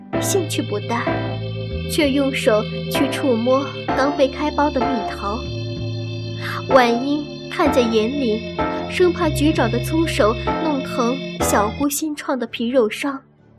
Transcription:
0.13 upright bass A1, clean electric guitar A2 G3 C4 E4, tonewheel organ A3 G4 C5
1.07 upright bass A1, clean electric guitar A2 G3 C4 E4
1.70 upright bass E2
2.02 upright bass E2
2.95 upright bass A2, clean electric guitar A2 G3 C4 E4
3.88 upright bass D2, clean electric guitar D3 C4 F4 A4, tonewheel organ C#4 F#4 D#5
4.18 tonewheel organ C4 F4 D5
4.81 upright bass D2, clean electric guitar D3 C4 F4 A4
5.45 upright bass A1
5.76 upright bass A1
6.70 upright bass D3, clean electric guitar D3 C4 F4 A4
7.65 upright bass F2, clean electric guitar F3 C4 D#4 A4, tonewheel organ A3 F4 D#5
8.59 upright bass F2, clean electric guitar F3 C4 D#4 A4
9.22 upright bass C2
9.53 upright bass C2
10.46 upright bass F3, clean electric guitar F3 C4 D#4 A4
11.39 upright bass E2, clean electric guitar E3 B3 D4 G#4, tonewheel organ G#3 E4 D5

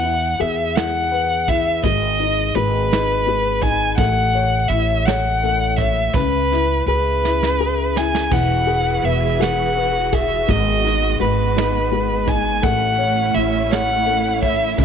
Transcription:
Already playing: upright bass E2, upright piano E3, violin F#5
0.03 upright piano E4, closed hi-hat
0.40 upright bass E2, upright piano G#4, violin E5, closed hi-hat
0.75 upright piano E4, violin F#5, snare, closed hi-hat
1.12 upright piano B4, closed hi-hat
1.48 upright piano E4, violin E5, kick, closed hi-hat
1.83 upright bass G#1, upright piano G#3, violin D#5, kick, closed hi-hat
2.19 upright piano D#4, closed hi-hat
2.55 upright bass G#1, upright piano G#3, violin B4, closed hi-hat
2.91 upright piano D#4, snare, closed hi-hat
3.27 upright piano G#3, closed hi-hat
3.62 upright piano D#4, violin G#5, kick, closed hi-hat
3.97 upright bass A1, upright piano A3, violin F#5, kick, closed hi-hat
4.33 upright piano C#5, closed hi-hat
4.69 upright bass A1, upright piano E4, violin E5, closed hi-hat
5.06 upright piano C#5, violin F#5, snare, closed hi-hat
5.43 upright piano A3, closed hi-hat
5.77 upright piano C#5, violin E5, kick, closed hi-hat
6.14 upright bass C#2, upright piano C#3, violin B4, kick, closed hi-hat
6.50 upright piano E4, snare, closed hi-hat
6.86 upright bass C#2, upright piano G#4, violin B4, closed hi-hat
7.24 upright piano E4, snare
7.43 snare
7.60 upright piano G#4
7.96 upright piano E4, violin G#5, snare
8.15 snare
8.30 upright bass E1, string section E3 E4 F#4 G#4 B4, upright piano E3, violin F#5, kick, crash
8.67 upright piano G#4, closed hi-hat
9.04 upright bass E1, upright piano B4, violin E5, closed hi-hat
9.40 upright piano G#4, violin F#5, snare, closed hi-hat
9.76 upright piano B4, closed hi-hat
10.13 upright piano G#4, violin E5, kick, closed hi-hat
10.48 upright bass G#1, upright piano G#3, string section G#3 B3, violin D#5, kick, closed hi-hat
10.84 upright piano D#4, snare, closed hi-hat
11.20 upright bass G#1, upright piano G#3, violin B4, closed hi-hat
11.56 upright piano D#4, snare, closed hi-hat
11.91 upright piano G#3, closed hi-hat
12.27 upright piano D#4, violin G#5, kick, closed hi-hat
12.62 upright bass A1, string section A3 C#4 E4, upright piano A3, violin F#5, kick, closed hi-hat
12.98 upright piano C#5, closed hi-hat
13.34 upright bass A1, upright piano E4, violin E5, closed hi-hat
13.70 upright piano C#5, violin F#5, snare, closed hi-hat
14.06 upright piano A3, closed hi-hat
14.42 upright piano C#5, violin E5, kick, closed hi-hat
14.78 upright bass C#2, upright piano C#3, string section C#3 G#3 B3 C#4, violin E5, kick, closed hi-hat

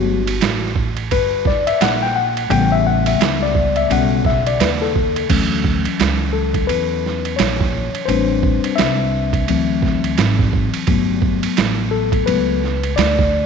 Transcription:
Already playing: upright bass G1, tine electric piano F#3 A3 B3 F#4
0.27 ride
0.41 upright bass A1, snare, hi-hat pedal, ride
0.64 snare
0.75 kick
0.97 ride
1.11 upright bass G1, tine electric piano B4, kick, ride
1.45 tine electric piano D5, kick, snare
1.67 tine electric piano E5, muted upright bass stroke, ride
1.81 upright bass A#1, tine electric piano F#5, snare, hi-hat pedal, ride
2.03 tine electric piano G5, snare
2.16 tine electric piano F#5
2.37 ride
2.49 upright bass A1, tine electric piano C#3 G3 B3 G5, ride
2.72 tine electric piano E5
2.87 tine electric piano F#5
3.06 tine electric piano E5, ride
3.20 upright bass C#2, snare, hi-hat pedal, ride
3.43 tine electric piano D5, snare
3.55 kick
3.76 tine electric piano E5, ride
3.90 upright bass B1, tine electric piano G3 B3 C#4 F#5, ride
4.25 tine electric piano E5, kick, snare
4.47 tine electric piano D5, ride
4.60 upright bass D#2, tine electric piano B4, snare, hi-hat pedal, ride
4.82 tine electric piano A4, snare
4.96 kick
5.16 ride
5.29 upright bass D2, tine electric piano E3 F#3 C#4, kick, crash, ride
5.64 kick
5.85 muted upright bass stroke, ride
6.00 upright bass C#2, snare, hi-hat pedal, ride
6.33 tine electric piano A4
6.54 kick, ride
6.67 upright bass E2, tine electric piano B4, ride
7.06 snare
7.25 ride
7.36 upright bass A#1, tine electric piano C#5, snare, hi-hat pedal, ride
7.60 kick, snare
7.95 ride
8.05 upright bass A1, tine electric piano G3 C4 D4 B4 C5, ride
8.43 kick
8.64 muted upright bass stroke, ride
8.76 upright bass C2, tine electric piano E5, snare, hi-hat pedal, ride
9.33 kick, ride
9.48 upright bass D2, tine electric piano E3 F#3 C4, ride
9.82 kick, snare
10.04 ride
10.18 upright bass G#1, snare, hi-hat pedal, ride
10.39 kick, snare
10.53 kick
10.74 muted upright bass stroke, ride
10.87 upright bass G1, tine electric piano F#3 A3 B3, kick, ride
11.22 kick
11.43 muted upright bass stroke, ride
11.57 upright bass A1, snare, hi-hat pedal, ride
11.91 tine electric piano A4
12.12 kick, ride
12.26 upright bass C#2, tine electric piano F#3 A3 B3 B4, ride
12.64 snare
12.83 ride
12.96 upright bass D2, tine electric piano D5, snare, hi-hat pedal, ride
13.19 kick, snare

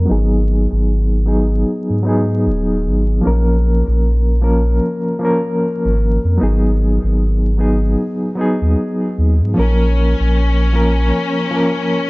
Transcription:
Already playing: reed electric piano F3 A#3 C#4 A#4
0.06 sub bass G#1, reed electric piano F#3 B3 D#4
0.11 reed electric piano G#4
0.72 sub bass G#1
1.26 reed electric piano F#3 B3 D#4 G#4
1.90 sub bass G#2
2.03 reed electric piano F#3 B3 D#4
2.08 reed electric piano G#4
2.46 sub bass D#1
2.86 sub bass G#1
3.21 reed electric piano F3 A#3 C#4
3.26 sub bass A#1, reed electric piano A#4
3.87 sub bass A#1
4.42 reed electric piano F3 A#3 C#4 A#4
5.19 reed electric piano F3 A#3 C#4
5.25 reed electric piano A#4
5.85 sub bass G#1
6.24 sub bass F2
6.38 sub bass G#1, reed electric piano F#3 B3 D#4
6.43 reed electric piano G#4
7.03 sub bass G#1
7.58 reed electric piano F#3 B3 D#4 G#4
8.35 reed electric piano F#3 B3 D#4
8.41 reed electric piano G#4
8.61 sub bass D#2
9.18 sub bass D#2
9.40 sub bass G#2
9.54 sub bass A#1, reed electric piano F3 A#3 C#4, string section C#4
9.59 reed electric piano A#4
10.19 sub bass A#1
10.73 reed electric piano F3 A#3 C#4 A#4
11.51 reed electric piano F3 A#3 C#4
11.56 reed electric piano A#4

